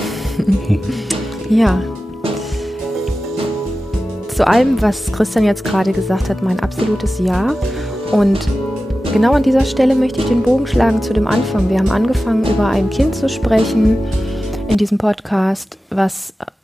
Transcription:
Already playing: upright bass A1, steel-string acoustic guitar A3 C#4 G#4 B4
0.24 steel-string acoustic guitar C#4 G#4 B4, kick, closed hi-hat
0.51 upright bass B1, steel-string acoustic guitar A3 C#4 G#4 B4, kick, closed hi-hat
0.81 upright bass B1, steel-string acoustic guitar C#4 G#4 B4, closed hi-hat
1.10 steel-string acoustic guitar A3 C#4 G#4 B4, snare, closed hi-hat
1.38 upright bass C2, steel-string acoustic guitar C#4 G#4 B4, closed hi-hat
1.66 upright bass C#2, steel-string acoustic guitar C#3 B3 E4 G#4, kick, closed hi-hat
1.94 steel-string acoustic guitar B3 E4 G#4, closed hi-hat
2.09 upright bass C#2
2.23 steel-string acoustic guitar C#3 B3 E4 G#4, snare, closed hi-hat
2.52 steel-string acoustic guitar B3 E4 G#4, kick, closed hi-hat
2.79 upright bass E2, steel-string acoustic guitar C#3 B3 E4 G#4, kalimba G#4 C#5, closed hi-hat
2.95 kalimba E4 B4
3.08 upright bass E2, steel-string acoustic guitar B3 E4 G#4, kick, closed hi-hat
3.24 kalimba C#4 G#4
3.36 steel-string acoustic guitar C#3 B3 E4 G#4, snare, closed hi-hat
3.64 upright bass F1, steel-string acoustic guitar B3 E4 G#4, closed hi-hat
3.92 upright bass F#1, steel-string acoustic guitar F#3 E4 A4 C#5, kick, closed hi-hat
4.09 closed hi-hat
4.21 steel-string acoustic guitar E4 A4 C#5, closed hi-hat
4.37 upright bass F#1, kick
4.50 steel-string acoustic guitar F#3 E4 A4 C#5, snare, closed hi-hat
4.78 steel-string acoustic guitar E4 A4 C#5, kick, closed hi-hat
5.06 upright bass A1, steel-string acoustic guitar F#3 E4 A4 C#5, kick, closed hi-hat
5.35 upright bass A1, steel-string acoustic guitar E4 A4 C#5, closed hi-hat
5.64 steel-string acoustic guitar F#3 E4 A4 C#5, snare, closed hi-hat
5.92 upright bass A#1, steel-string acoustic guitar E4 A4 C#5, snare, closed hi-hat
6.20 upright bass B1, steel-string acoustic guitar B3 F#4 A4 D5, kick, closed hi-hat
6.49 steel-string acoustic guitar F#4 A4 D5, closed hi-hat
6.64 upright bass B1, kick
6.77 steel-string acoustic guitar B3 F#4 A4 D5, snare, closed hi-hat
7.05 steel-string acoustic guitar F#4 A4 D5, kick, closed hi-hat
7.33 steel-string acoustic guitar B3 F#4 A4 D5, kick, closed hi-hat
7.48 upright bass C#2, kalimba A4 D5, closed hi-hat
7.62 upright bass C#2, kalimba F#4 B4, steel-string acoustic guitar F#4 A4 D5, kick, closed hi-hat
7.76 upright bass B1, kalimba D4 A4
7.91 steel-string acoustic guitar B3 F#4 A4 D5
8.05 upright bass A1, snare
8.19 upright bass G1, steel-string acoustic guitar F#4 A4 D5
8.33 upright bass G#1, snare
8.45 upright bass A1, steel-string acoustic guitar A3 C#4, tonewheel organ B3 G#4 A4, kick, closed hi-hat
8.49 steel-string acoustic guitar G#4 B4, tonewheel organ C#5
8.76 steel-string acoustic guitar C#4 G#4 B4, closed hi-hat
8.90 upright bass C#2, kick
9.04 upright bass E2, steel-string acoustic guitar A3 C#4 G#4 B4, snare, closed hi-hat
9.32 upright bass A1, steel-string acoustic guitar C#4 G#4 B4, kick, closed hi-hat
9.59 steel-string acoustic guitar A3 C#4 G#4 B4, kick, closed hi-hat
9.88 steel-string acoustic guitar C#4 G#4 B4, closed hi-hat
10.17 upright bass G#1, steel-string acoustic guitar A3 C#4 G#4 B4, snare, closed hi-hat
10.44 upright bass G#1, steel-string acoustic guitar C#4 G#4 B4, closed hi-hat
10.71 upright bass C#2, steel-string acoustic guitar C#3 B3 E4, tonewheel organ B3 D4 G#4, kick, closed hi-hat
10.75 tonewheel organ E4 C#5, steel-string acoustic guitar G#4
10.89 closed hi-hat
11.02 steel-string acoustic guitar B3 E4 G#4, closed hi-hat
11.16 upright bass E2, kick
11.31 upright bass G#1, steel-string acoustic guitar C#3 B3 E4 G#4, snare, closed hi-hat
11.59 upright bass C#2, steel-string acoustic guitar B3 E4 G#4, kick, closed hi-hat
11.86 steel-string acoustic guitar C#3 B3 E4 G#4, kick, closed hi-hat
12.15 steel-string acoustic guitar B3 E4 G#4, tonewheel organ C#5, kick, closed hi-hat
12.29 tonewheel organ E5
12.43 upright bass B1, steel-string acoustic guitar C#3 B3 E4 G#4, tonewheel organ G#5, snare, closed hi-hat
12.71 upright bass B1, steel-string acoustic guitar B3 E4 G#4, tonewheel organ F#5, snare, closed hi-hat
12.85 tonewheel organ G#5
12.97 upright bass F#1, steel-string acoustic guitar F#3 C#4 E4, tonewheel organ A3 E4 F#4, kick, closed hi-hat
13.01 steel-string acoustic guitar A4, tonewheel organ C#5
13.15 closed hi-hat
13.27 steel-string acoustic guitar C#4 E4 A4, closed hi-hat
13.43 upright bass A1, kick
13.56 upright bass C#2, steel-string acoustic guitar F#3 C#4 E4 A4, snare, closed hi-hat
13.85 upright bass F#1, steel-string acoustic guitar C#4 E4 A4, kick, closed hi-hat
14.12 steel-string acoustic guitar F#3 C#4 E4 A4, kick, closed hi-hat
14.27 closed hi-hat
14.41 steel-string acoustic guitar C#4 E4 A4, closed hi-hat
14.69 upright bass E1, steel-string acoustic guitar F#3 C#4 E4 A4, snare, closed hi-hat

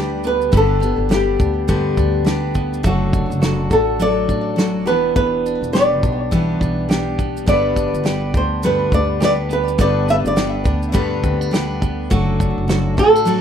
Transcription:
Already playing: upright bass D2, steel-string acoustic guitar D3 G3 B3 D4 G4, clean electric guitar B3 D4 G4, nylon-string guitar D5
0.24 clean electric guitar B3, nylon-string guitar B4, shaker
0.41 shaker
0.52 upright bass G1, steel-string acoustic guitar G2 D3 G3 B3 D4 G4, clean electric guitar B3, kick, shaker
0.57 nylon-string guitar A4
0.80 steel-string acoustic guitar G3 B3 D4 G4, clean electric guitar D4, shaker
0.98 upright bass G1
1.09 steel-string acoustic guitar G3 B3 D4 G4, clean electric guitar G4, snare, shaker
1.14 nylon-string guitar G4
1.39 upright bass D2, clean electric guitar D4, kick, shaker
1.68 steel-string acoustic guitar G2 D3 G3 B3 D4 G4, clean electric guitar B3, kick, shaker
1.97 upright bass D2, clean electric guitar D4, kick, shaker
2.24 steel-string acoustic guitar G3 B3 D4 G4, clean electric guitar G4, snare, shaker
2.55 clean electric guitar B3, kick, shaker
2.73 shaker
2.83 upright bass F#1, steel-string acoustic guitar F#3 D4 F#4 A4, clean electric guitar A3, nylon-string guitar F#4, kick, shaker
3.13 clean electric guitar D4, kick, shaker
3.30 upright bass F#1, shaker
3.41 steel-string acoustic guitar F#3 D4 F#4 A4, clean electric guitar F#4, snare, shaker
3.70 upright bass A1, clean electric guitar D4, steel-string acoustic guitar D4 F#4 A4, nylon-string guitar A4, kick, shaker
3.99 steel-string acoustic guitar F#3 D4 F#4 A4, clean electric guitar A3, nylon-string guitar D5, shaker
4.28 upright bass A1, clean electric guitar D4, kick, shaker
4.56 steel-string acoustic guitar F#3 D4 F#4, clean electric guitar F#4, snare, shaker
4.60 steel-string acoustic guitar A4
4.86 upright bass E1, steel-string acoustic guitar E3 G3 B3 D4 G4, clean electric guitar B3, nylon-string guitar B4, shaker
5.16 clean electric guitar B3, nylon-string guitar B4, kick, shaker
5.46 clean electric guitar D4, shaker
5.61 upright bass E1, shaker
5.73 steel-string acoustic guitar G3 B3 D4 G4, clean electric guitar G4, nylon-string guitar D5, snare, shaker
6.03 upright bass B1, clean electric guitar D4, kick, shaker
6.31 steel-string acoustic guitar E3 G3 B3 D4 G4, clean electric guitar B3, kick, shaker
6.61 upright bass B1, clean electric guitar D4, kick, shaker
6.89 steel-string acoustic guitar G3 B3 D4 G4, clean electric guitar G4, snare, shaker
7.18 clean electric guitar B3, kick, shaker
7.37 shaker
7.46 upright bass G1, steel-string acoustic guitar G2 D3 G3 B3 D4 B4, clean electric guitar B3, nylon-string guitar D5, kick, shaker
7.76 clean electric guitar D4, kick, shaker
7.94 upright bass G1, shaker
8.04 steel-string acoustic guitar G3 B3 D4 B4, clean electric guitar G4, snare, shaker
8.34 upright bass D2, clean electric guitar D4, nylon-string guitar C5, kick, shaker
8.63 steel-string acoustic guitar G2 D3 G3 B3 D4 B4, clean electric guitar B3, nylon-string guitar B4, shaker
8.92 upright bass D2, clean electric guitar D4, nylon-string guitar D5, kick, shaker
9.20 steel-string acoustic guitar G3 B3 D4 B4, clean electric guitar G4, nylon-string guitar D5, snare, shaker
9.49 clean electric guitar B3, nylon-string guitar B4, shaker
9.68 shaker
9.78 upright bass G1, steel-string acoustic guitar G2 D3 G3 B3 D4 B4, clean electric guitar B3, nylon-string guitar D5, kick, shaker
10.08 clean electric guitar D4, nylon-string guitar E5, shaker
10.25 upright bass G1, nylon-string guitar D5, shaker
10.36 steel-string acoustic guitar G3 B3 D4 B4, clean electric guitar G4, snare, shaker
10.64 upright bass D2, steel-string acoustic guitar G3 B3 D4 B4, clean electric guitar D4, kick, shaker
10.83 shaker
10.92 steel-string acoustic guitar G2 D3 G3 B3 D4 B4, clean electric guitar B3, kick, shaker
11.24 upright bass D2, clean electric guitar C4, kick, shaker
11.41 clean electric guitar D4, shaker
11.51 steel-string acoustic guitar G3 B3 D4 B4, clean electric guitar G4, snare, shaker
11.82 clean electric guitar B3, kick, shaker
12.10 upright bass F#1, steel-string acoustic guitar F#3 D4 F#4 A4, clean electric guitar A3, nylon-string guitar F#4, kick, shaker
12.40 clean electric guitar D4, kick, shaker
12.58 upright bass F#1
12.68 steel-string acoustic guitar F#3 D4 F#4 A4, clean electric guitar F#4, snare, shaker
12.97 clean electric guitar C4, steel-string acoustic guitar D4 F#4 A4, nylon-string guitar A4, kick, shaker
13.16 clean electric guitar D4, shaker
13.25 steel-string acoustic guitar F#3 D4 F#4 A4, clean electric guitar A3, shaker

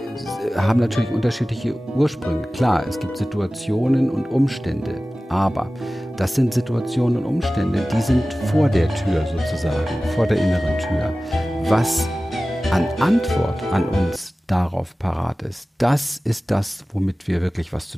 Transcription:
Already playing: nylon-string guitar C#3 C#4 F4 G#4
0.07 charango G#4
0.15 charango G#4
0.24 nylon-string guitar C#4 F4 G#4, charango G4 B4
0.56 nylon-string guitar G#2, charango G#4
0.61 charango C#5
0.89 nylon-string guitar C#3 F4 G#4, charango A#4
0.95 charango D5
1.23 nylon-string guitar F4 G#4 C#5
1.56 nylon-string guitar B2
1.87 nylon-string guitar B3 D#4 F#4
2.20 nylon-string guitar B3 D#4 F#4, charango B4
2.24 charango D#5
2.53 nylon-string guitar F#2, charango F#4
2.58 charango B4
2.64 charango B4
2.72 charango B4
2.79 charango B4
2.86 nylon-string guitar B3 D#4 F#4, charango B4
2.94 charango B4
3.01 charango B4
3.09 charango B4
3.18 nylon-string guitar B3 D#4 F#4
3.51 nylon-string guitar E3
3.84 nylon-string guitar B3 E4 G4
4.16 nylon-string guitar B3 E4 G4
4.49 nylon-string guitar B2
4.81 nylon-string guitar B3 E4 G4
5.14 nylon-string guitar B3 E4 G4
5.48 nylon-string guitar B2
5.80 nylon-string guitar B3 E4 G4
6.13 nylon-string guitar B3 E4 G4
6.47 nylon-string guitar B2
6.79 nylon-string guitar B3 E4 G4
7.12 nylon-string guitar B3 E4 G4
7.42 nylon-string guitar C#3, charango G#4 C#5 F5, pan flute G#4, bombo low
7.60 bombo rim
7.75 nylon-string guitar G#3 F4 G#4, charango G#4 C#5 F5, pan flute B4
7.90 charango C#5 F5, pan flute C#5, bombo rim
8.07 nylon-string guitar C#3 F4 G#4, charango G#4 F5, pan flute D5, bombo rim, bombo low
8.25 bombo rim
8.39 nylon-string guitar G#2, charango G#4 C#5 F5, bombo rim
8.54 charango C#5 F5
8.72 nylon-string guitar C#4 F4 G#4, charango G#4 C#5 F5, pan flute E5, bombo rim, bombo low
8.89 pan flute D5, bombo rim
9.03 nylon-string guitar C#4 F4 G#4, charango G#4 C#5 F5, pan flute C#5
9.21 charango C#5 F5, bombo rim
9.37 nylon-string guitar B2, charango B4 D#5 F#5, pan flute D#5, bombo low
9.54 bombo rim
9.69 nylon-string guitar B3 D#4 F#4, charango B4 D#5 F#5, pan flute B4
9.84 pan flute D5, charango D#5 F#5, bombo rim
10.01 nylon-string guitar B3 D#4 F#4, charango B4 D#5 F#5, pan flute D#5, bombo rim, bombo low
10.19 bombo rim
10.35 nylon-string guitar F#2, charango B4 D#5 F#5, pan flute D#5, bombo rim
10.51 charango D#5 F#5
10.67 nylon-string guitar B3 D#4 F#4, charango B4 D#5 F#5, bombo rim, bombo low
10.84 bombo rim
10.99 nylon-string guitar B3 D#4 F#4, charango B4 D#5 F#5
11.14 charango D#5 F#5, bombo rim
11.31 nylon-string guitar E3, charango E4 G4 B4 E5 G5, pan flute E5, bombo low
11.49 bombo rim
11.64 nylon-string guitar B3 E4 G4, charango E4 B4 E5 G5, pan flute E5
11.79 charango E4 B4 G5, pan flute G5 A5, bombo rim
11.97 nylon-string guitar B3 E4 G4, charango E4 G4 B4 E5 G5, pan flute G5, bombo rim, bombo low
12.15 bombo rim
12.31 nylon-string guitar B2, charango E4 B4 E5 G5, pan flute E5, bombo rim
12.48 charango E4 B4 G5
12.63 nylon-string guitar B3 E4 G4, charango E4 G4 B4 E5 G5, pan flute D5, bombo low
12.80 bombo rim
12.97 nylon-string guitar B3 E4 G4, charango E4 B4 E5 G5, pan flute B4
13.12 charango E4 B4 G5, bombo rim
13.28 nylon-string guitar B2, charango E4 G4 B4 E5 G5, pan flute A4, bombo low
13.56 pan flute B4
13.60 nylon-string guitar B3 E4 G4, charango E4 B4 E5 G5, pan flute A4, bombo rim
13.76 charango E4 B4 G5, bombo rim
13.92 nylon-string guitar B3 E4 G4, charango E4 G4 B4 E5 G5, pan flute B4, bombo rim, bombo low

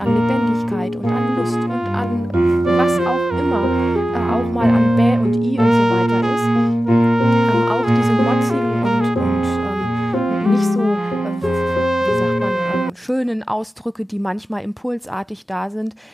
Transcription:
0.06 cello A#2, felt piano A#3, vibraphone D4, flugelhorn A#4
0.39 cello A#2
0.71 felt piano G#4
1.03 cello A#2, felt piano A#3, flugelhorn G#4
1.36 cello A#2, felt piano F4
1.51 flugelhorn G#4
1.68 flugelhorn F4
1.85 cello G2
2.01 felt piano A#3
2.34 cello F2, vibraphone F4, felt piano F4
2.66 cello F3, felt piano C4, flugelhorn D5
2.99 felt piano F4, flugelhorn C5
3.31 cello F2, flugelhorn A#4
3.63 cello F2, felt piano C4
3.95 felt piano G#4, flugelhorn G#4
4.13 cello F2
4.28 felt piano A#3
4.60 cello A#2, felt piano A#3, vibraphone A#3, flugelhorn C5
4.95 cello A#2
5.25 felt piano G#4
5.58 cello A#2, felt piano A#3, flugelhorn A#4
5.90 cello A#2, felt piano F4
6.08 flugelhorn A#4
6.23 flugelhorn G#4
6.40 cello A#2
6.55 felt piano A#3
6.87 cello A#2, felt piano F4, flugelhorn A#4
7.20 cello A#2, felt piano C4
7.53 felt piano F4
7.84 cello A#2, flugelhorn G#4
8.18 cello A#2, felt piano C4
8.50 flugelhorn F4, felt piano G#4
8.68 cello A#2
8.83 felt piano A#3, flugelhorn A#4
9.00 flugelhorn G#4
9.16 cello F2, felt piano C4, flugelhorn G#4
9.80 cello A#2, felt piano G#4
10.14 felt piano C4, flugelhorn F4
10.30 cello F3
10.45 felt piano G#3, flugelhorn G4
10.78 flugelhorn G#4
10.94 cello F3
11.11 felt piano C4
11.43 cello F2, felt piano G#4, flugelhorn C5
11.76 felt piano C4
12.08 cello A#2, felt piano G#4
12.40 flugelhorn C5
12.57 cello F3
12.73 felt piano C4

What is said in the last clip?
an Lebendigkeit und an Lust und an was auch immer, äh, auch mal an Bä und I und so weiter ist ähm, auch diese motzigen und, und ähm, nicht so, äh, wie sagt man, ähm, schönen Ausdrücke, die manchmal impulsartig da sind,